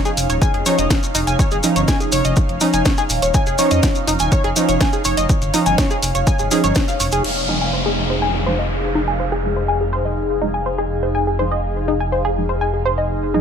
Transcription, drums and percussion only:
0.05 closed hi-hat soft
0.05 maracas soft
0.17 open hi-hat loud
0.17 maracas medium
0.30 closed hi-hat medium
0.30 maracas soft
0.42 kick loud
0.42 closed hi-hat medium
0.42 maracas medium
0.54 closed hi-hat soft
0.66 open hi-hat loud
0.66 maracas medium
0.78 closed hi-hat medium
0.78 maracas soft
0.90 kick loud
0.90 snare loud
0.90 closed hi-hat medium
0.90 maracas medium
1.03 closed hi-hat soft
1.03 maracas soft
1.15 open hi-hat loud
1.15 maracas loud
1.27 closed hi-hat medium
1.27 maracas soft
1.39 kick loud
1.39 closed hi-hat medium
1.39 maracas medium
1.51 closed hi-hat soft
1.51 maracas soft
1.63 open hi-hat loud
1.63 maracas medium
1.76 closed hi-hat medium
1.76 maracas soft
1.88 kick loud
1.88 snare loud
1.88 closed hi-hat medium
1.88 maracas medium
2.00 closed hi-hat soft
2.00 maracas soft
2.12 open hi-hat loud
2.12 maracas medium
2.25 closed hi-hat medium
2.25 maracas soft
2.36 kick loud
2.36 closed hi-hat medium
2.36 maracas soft
2.49 closed hi-hat soft
2.61 open hi-hat loud
2.61 maracas loud
2.73 closed hi-hat medium
2.73 maracas soft
2.85 kick loud
2.85 snare loud
2.85 closed hi-hat medium
2.85 maracas medium
2.97 closed hi-hat soft
2.97 maracas soft
3.10 open hi-hat loud
3.10 maracas medium
3.22 closed hi-hat medium
3.22 maracas soft
3.34 kick loud
3.34 closed hi-hat medium
3.34 maracas medium
3.46 closed hi-hat soft
3.46 maracas soft
3.58 open hi-hat loud
3.58 maracas loud
3.71 closed hi-hat medium
3.71 maracas soft
3.83 kick loud
3.83 snare loud
3.83 closed hi-hat medium
3.83 maracas soft
3.95 closed hi-hat soft
3.95 maracas soft
4.07 open hi-hat loud
4.07 maracas medium
4.19 closed hi-hat medium
4.19 maracas soft
4.32 kick loud
4.32 closed hi-hat medium
4.32 maracas soft
4.44 closed hi-hat soft
4.56 open hi-hat loud
4.56 maracas medium
4.69 closed hi-hat medium
4.69 maracas soft
4.81 kick loud
4.81 snare loud
4.81 closed hi-hat medium
4.81 maracas medium
4.93 closed hi-hat soft
4.93 maracas soft
5.04 open hi-hat loud
5.04 maracas medium
5.17 closed hi-hat medium
5.17 maracas soft
5.29 kick loud
5.29 closed hi-hat medium
5.29 maracas medium
5.42 closed hi-hat soft
5.42 maracas soft
5.54 open hi-hat loud
5.54 maracas medium
5.66 closed hi-hat medium
5.66 maracas soft
5.78 kick loud
5.78 snare loud
5.78 closed hi-hat medium
5.78 maracas soft
5.91 closed hi-hat soft
5.91 maracas soft
6.03 open hi-hat loud
6.03 maracas medium
6.15 closed hi-hat medium
6.15 maracas soft
6.27 kick loud
6.27 closed hi-hat medium
6.27 maracas soft
6.39 closed hi-hat soft
6.39 maracas soft
6.51 open hi-hat loud
6.51 maracas medium
6.64 closed hi-hat medium
6.64 maracas soft
6.75 kick loud
6.75 snare loud
6.75 closed hi-hat medium
6.75 maracas medium
6.88 closed hi-hat soft
6.88 maracas soft
7.00 open hi-hat loud
7.00 maracas medium
7.12 closed hi-hat medium
7.12 maracas soft
7.24 crash medium

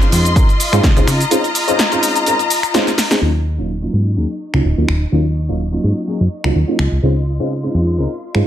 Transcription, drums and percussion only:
0.01 closed hi-hat soft
0.01 shaker soft
0.12 open hi-hat loud
0.12 shaker medium
0.25 closed hi-hat medium
0.25 shaker soft
0.36 kick loud
0.36 closed hi-hat medium
0.36 shaker soft
0.49 closed hi-hat soft
0.49 shaker soft
0.60 open hi-hat loud
0.60 shaker medium
0.73 finger snap medium
0.73 closed hi-hat medium
0.73 shaker soft
0.84 kick loud
0.84 snare loud
0.84 closed hi-hat medium
0.84 shaker soft
0.97 closed hi-hat soft
0.97 shaker soft
1.08 finger snap medium
1.08 open hi-hat loud
1.08 shaker medium
1.20 closed hi-hat medium
1.20 shaker soft
1.31 closed hi-hat medium
1.31 shaker soft
1.44 closed hi-hat soft
1.44 shaker soft
1.55 open hi-hat loud
1.55 shaker medium
1.68 closed hi-hat medium
1.68 shaker soft
1.79 snare loud
1.79 closed hi-hat medium
1.79 shaker soft
1.92 closed hi-hat soft
1.92 shaker soft
2.03 open hi-hat loud
2.03 shaker medium
2.16 closed hi-hat medium
2.16 shaker soft
2.26 closed hi-hat medium
2.26 shaker soft
2.39 closed hi-hat soft
2.39 shaker soft
2.50 open hi-hat loud
2.50 shaker medium
2.63 finger snap medium
2.63 closed hi-hat medium
2.63 shaker soft
2.74 snare loud
2.74 closed hi-hat medium
2.74 shaker soft
2.87 snare medium
2.87 closed hi-hat soft
2.87 shaker soft
2.98 snare medium
2.98 open hi-hat loud
2.98 shaker medium
3.11 snare medium
3.11 open hi-hat medium
3.11 shaker soft
4.54 finger snap medium
4.88 finger snap medium
6.44 finger snap medium
6.79 finger snap medium
8.35 finger snap medium

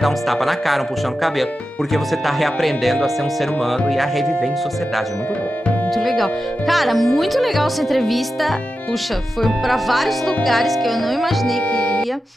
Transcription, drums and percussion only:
0.01 frame drum medium
0.97 frame drum soft
1.60 frame drum soft
1.91 frame drum medium
2.86 frame drum soft
3.48 frame drum soft
3.78 frame drum medium
4.73 frame drum soft
5.35 frame drum soft
5.66 frame drum medium
6.59 frame drum soft
7.22 frame drum soft
7.54 frame drum medium
8.49 frame drum soft
9.12 frame drum soft
9.43 frame drum medium
10.37 frame drum medium
10.99 frame drum medium
11.31 frame drum medium

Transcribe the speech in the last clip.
Dá uns tapas na cara, um puxando o cabelo, porque você tá reaprendendo a ser um ser humano e a reviver em sociedade. Muito louco. Muito legal. Cara, muito legal essa entrevista. Puxa, foi para vários lugares que eu não imaginei que iria.